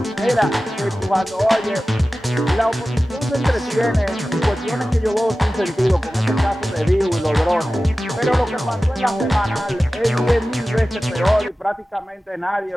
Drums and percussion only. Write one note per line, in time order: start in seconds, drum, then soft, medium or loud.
0.05 closed hi-hat medium
0.05 shaker soft
0.18 finger snap medium
0.18 closed hi-hat soft
0.18 shaker soft
0.29 cross-stick medium
0.29 open hi-hat loud
0.29 shaker medium
0.42 finger snap medium
0.42 closed hi-hat medium
0.42 shaker soft
0.53 clap loud
0.53 closed hi-hat medium
0.53 shaker soft
0.66 cross-stick medium
0.66 closed hi-hat soft
0.66 shaker soft
0.78 open hi-hat loud
0.78 shaker medium
0.91 closed hi-hat medium
0.91 shaker soft
1.02 cross-stick medium
1.02 closed hi-hat medium
1.02 shaker soft
1.15 closed hi-hat soft
1.15 shaker soft
1.26 open hi-hat loud
1.26 shaker medium
1.39 cross-stick medium
1.39 closed hi-hat medium
1.39 shaker soft
1.51 snare loud
1.51 clap loud
1.51 closed hi-hat medium
1.51 shaker soft
1.64 closed hi-hat soft
1.64 shaker soft
1.75 open hi-hat loud
1.75 shaker medium
1.88 snare medium
1.88 closed hi-hat medium
1.88 shaker soft
2.00 kick loud
2.00 closed hi-hat medium
2.00 shaker soft
2.13 finger snap medium
2.13 closed hi-hat soft
2.13 shaker soft
2.24 cross-stick medium
2.24 open hi-hat loud
2.24 shaker medium
2.37 finger snap medium
2.37 closed hi-hat medium
2.37 shaker soft
2.48 kick loud
2.48 clap loud
2.48 closed hi-hat medium
2.48 shaker soft
2.61 cross-stick medium
2.61 closed hi-hat soft
2.61 shaker soft
2.73 finger snap medium
2.73 open hi-hat loud
2.73 shaker medium
2.86 closed hi-hat medium
2.86 shaker soft
2.97 kick loud
2.97 cross-stick medium
2.97 closed hi-hat medium
2.97 shaker soft
3.10 closed hi-hat soft
3.10 shaker soft
3.21 open hi-hat loud
3.21 shaker medium
3.34 cross-stick medium
3.34 closed hi-hat medium
3.34 shaker soft
3.45 kick loud
3.45 clap loud
3.45 closed hi-hat medium
3.45 shaker soft
3.59 closed hi-hat soft
3.59 shaker soft
3.70 cross-stick medium
3.70 open hi-hat loud
3.70 shaker medium
3.83 closed hi-hat medium
3.83 shaker soft
3.95 kick loud
3.95 closed hi-hat medium
3.95 shaker soft
4.08 finger snap medium
4.08 cross-stick medium
4.08 closed hi-hat soft
4.08 shaker soft
4.19 open hi-hat loud
4.19 shaker medium
4.32 finger snap medium
4.32 closed hi-hat medium
4.32 shaker soft
4.43 kick loud
4.43 cross-stick medium
4.43 clap loud
4.43 closed hi-hat medium
4.43 shaker soft
4.57 closed hi-hat soft
4.57 shaker soft
4.68 open hi-hat loud
4.68 shaker medium
4.81 cross-stick medium
4.81 closed hi-hat medium
4.81 shaker soft
4.92 kick loud
4.92 closed hi-hat medium
4.92 shaker soft
5.05 closed hi-hat soft
5.05 shaker soft
5.17 cross-stick medium
5.17 open hi-hat loud
5.17 shaker medium
5.30 closed hi-hat medium
5.30 shaker soft
5.41 kick loud
5.41 clap loud
5.41 closed hi-hat medium
5.41 shaker soft
5.54 cross-stick medium
5.54 closed hi-hat soft
5.54 shaker soft
5.65 open hi-hat loud
5.65 shaker medium
5.79 closed hi-hat medium
5.79 shaker soft
5.90 kick loud
5.90 cross-stick medium
5.90 closed hi-hat medium
5.90 shaker soft
6.03 finger snap medium
6.03 closed hi-hat soft
6.03 shaker soft
6.14 open hi-hat loud
6.14 shaker medium
6.27 finger snap medium
6.27 cross-stick medium
6.27 closed hi-hat medium
6.27 shaker soft
6.38 kick loud
6.38 clap loud
6.38 closed hi-hat medium
6.38 shaker soft
6.52 closed hi-hat soft
6.52 shaker soft
6.63 finger snap medium
6.63 cross-stick medium
6.63 open hi-hat loud
6.63 shaker medium
6.76 closed hi-hat medium
6.76 shaker soft
6.87 kick loud
6.87 closed hi-hat medium
6.87 shaker soft
7.01 cross-stick medium
7.01 closed hi-hat soft
7.01 shaker soft
7.12 open hi-hat loud
7.12 shaker medium
7.25 closed hi-hat medium
7.25 shaker soft
7.36 kick loud
7.36 cross-stick medium
7.36 clap loud
7.36 closed hi-hat medium
7.36 shaker soft
7.49 closed hi-hat soft
7.49 shaker soft
7.61 open hi-hat loud
7.61 shaker medium
7.74 cross-stick medium
7.74 closed hi-hat soft
7.74 shaker soft
7.85 kick loud
7.85 closed hi-hat medium
7.85 shaker soft
7.98 finger snap medium
7.98 closed hi-hat soft
7.98 shaker soft
8.09 cross-stick medium
8.09 open hi-hat loud
8.09 shaker medium
8.22 finger snap medium
8.22 closed hi-hat soft
8.22 shaker soft
8.33 kick loud
8.33 clap loud
8.33 closed hi-hat medium
8.33 shaker soft
8.47 cross-stick medium
8.47 closed hi-hat soft
8.47 shaker soft
8.58 open hi-hat loud
8.58 shaker medium
8.71 closed hi-hat medium
8.71 shaker soft
8.82 kick loud
8.82 cross-stick medium
8.82 closed hi-hat medium
8.82 shaker soft
8.96 closed hi-hat soft
8.96 shaker soft
9.07 open hi-hat loud
9.07 shaker medium
9.20 cross-stick medium
9.20 closed hi-hat soft
9.20 shaker soft
9.31 kick loud
9.31 clap loud
9.31 closed hi-hat medium
9.31 shaker soft
9.44 closed hi-hat soft
9.44 shaker soft
9.56 cross-stick medium
9.56 open hi-hat loud
9.56 shaker medium
9.69 closed hi-hat soft
9.69 shaker soft
9.80 kick loud
9.80 closed hi-hat medium
9.80 shaker soft
9.93 finger snap medium
9.93 closed hi-hat soft
9.93 shaker soft
10.04 cross-stick medium
10.04 open hi-hat loud
10.04 shaker medium
10.17 finger snap medium
10.17 closed hi-hat medium
10.17 shaker soft
10.28 kick loud
10.28 clap loud
10.28 closed hi-hat medium
10.28 shaker soft
10.42 cross-stick medium
10.42 closed hi-hat soft
10.42 shaker soft
10.53 finger snap medium
10.53 open hi-hat loud
10.53 shaker medium
10.66 closed hi-hat medium
10.66 shaker soft
10.78 kick loud
10.78 cross-stick medium
10.78 closed hi-hat medium
10.78 shaker soft
10.91 closed hi-hat soft
10.91 shaker soft
11.02 open hi-hat loud
11.02 shaker medium
11.15 cross-stick medium
11.15 closed hi-hat medium
11.15 shaker soft
11.26 kick loud
11.26 clap loud
11.26 closed hi-hat medium
11.26 shaker soft
11.40 closed hi-hat soft
11.40 shaker soft